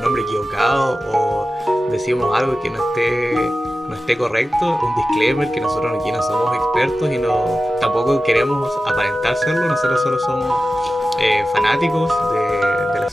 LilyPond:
\new Staff \with { instrumentName = "Celesta" } { \time 3/4 \key ees \minor \tempo 4 = 111 << { d'''4 f'''4 aes''4 | bes''4 des'''4 d'''4 | ees'''2 aes''16 bes''16 ces'''16 aes''16 | bes''4 des'''4 ees'''16 ces'''16 des'''16 ces'''16 |
bes''4 ges''4 des'''4 | ees'''4 ges'''4 aes'''16 ges'''16 ees'''16 f'''16 | ees'''4 ces'''4 r4 | ces'''4 ees'''4 f'''4 | } \\ { aes'4 <bes' f''>4 <bes' f''>4 | <ges' bes' ees''>4 <aes' ces'' f''>4 <bes' aes''>4 | <ees' bes' ges''>2. | ees'16 bes'16 ges''16 bes'16 ees''16 bes'16 ees''16 ges''16 ees''16 bes'16 ges''16 bes'16 |
ges'16 bes'16 ees''16 bes'16 ees''16 bes'16 ees''16 bes'16 ees''16 bes'16 ees''16 bes'16 | aes'16 ces'''16 ees''16 ces'''16 ces''16 ces'''16 ces''16 ees''16 ces''16 ces'''16 ees''16 ces''16 | ces''16 ces''16 aes''16 ces''16 aes''16 ces''16 aes''16 ces''16 aes''16 ces''16 aes''16 ces''16 | aes'16 ces''16 f''16 ces''16 f''16 ces''16 f''16 ces''16 f''16 ces''16 f''16 ces''16 | } >> }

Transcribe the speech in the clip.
nombre equivocado o decimos algo que no esté no esté correcto, un disclaimer que nosotros aquí no somos expertos y no tampoco queremos aparentar serlo, nosotros solo somos eh, fanáticos de, las